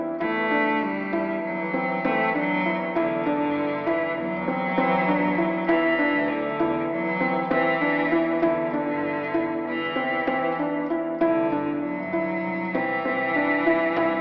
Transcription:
Already playing: E2 E4
0.20 E2 A3 E4, frame drum
0.51 D4
0.67 D2
0.82 G3
1.13 E2 E4, frame drum
1.43 E2 F#3
1.59 E3
1.74 C4
2.05 E3 A3 C4, frame drum
2.35 F#3 D4
2.51 E2
2.65 E4
2.95 E2 D3 E4, frame drum
3.26 D4
3.42 G2
3.87 E2 E3 E4, frame drum
4.17 E2 F#3
4.33 E2
4.48 C4
4.78 E3 C4, frame drum
5.08 D4
5.23 E2
5.38 E4
5.67 E2 E3 E4, frame drum
5.99 D4
6.14 D2
6.28 D3
6.60 E2 E4, frame drum
6.90 E2 F#3
7.06 E3
7.20 C4
7.51 E3 C4, frame drum
7.81 D4
7.97 E2
8.12 E4
8.42 E2 D3 E4, frame drum
8.73 D4
8.88 G2
9.34 E2 E4, frame drum
9.65 E2 E3
9.81 E2
9.96 C4
10.27 E3 C4, frame drum
10.59 D4
10.75 E2
10.90 E4
11.20 C2 D3 E4, frame drum
11.52 G2 D4
11.67 E2
11.82 F#3, frame drum
11.97 G2
12.13 E4, frame drum
12.44 C2, frame drum
12.74 C2 E3 C4, frame drum
13.04 C2 C4, frame drum
13.36 D4
13.66 C2 E4, frame drum
13.96 C2 E4, frame drum

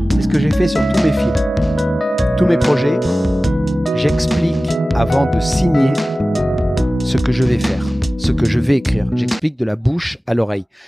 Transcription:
Already playing: G#3 A#3 E4
0.10 B1 G#3 A3 C#4 D#4, kick, closed hi-hat
0.34 closed hi-hat
0.51 C#5, kick, closed hi-hat
0.75 C#2 E5, snare, closed hi-hat
0.94 D#5, snare, closed hi-hat
0.98 clap
1.17 B4, snare
1.35 C#5, kick, closed hi-hat
1.57 D#2, kick
1.62 snare
1.78 B4, closed hi-hat
2.01 D#5
2.18 B1 C#5, kick, closed hi-hat
2.44 B2
2.61 B4, snare, closed hi-hat
2.65 clap
2.84 A4
3.02 F#2, open hi-hat
3.25 kick
3.44 C#2 E3 B3 D#4 B4, kick, closed hi-hat
3.67 closed hi-hat
3.86 F#4 D#5, closed hi-hat
4.09 D#2, kick, snare, closed hi-hat
4.28 snare, closed hi-hat
4.32 clap
4.53 snare
4.68 D#3 E3 B3 G#4 E5, muted fingered electric bass stroke, closed hi-hat
4.91 E2, kick
5.10 B4 F#5, closed hi-hat
5.33 kick
5.52 C#2, kick, closed hi-hat
5.74 C#3 G#4 E5
5.95 snare, clap, closed hi-hat
6.20 G#2
6.35 F#1 F#4 D#5, closed hi-hat
6.58 kick
6.77 B1 F#3 B3 D#4 B4, kick, closed hi-hat
7.00 closed hi-hat
7.18 kick, closed hi-hat
7.42 C#2, snare, closed hi-hat
7.61 snare, closed hi-hat
7.65 clap
7.86 snare
8.02 muted fingered electric bass stroke, kick, closed hi-hat
8.24 D#2, kick
8.45 closed hi-hat
8.85 B1, kick, closed hi-hat
9.12 B2
9.28 snare, clap, closed hi-hat

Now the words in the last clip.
C'est ce que j'ai fait sur tous mes films, tous mes projets. J'explique avant de signer ce que je vais faire, ce que je vais écrire. J'explique de la bouche à l'oreille,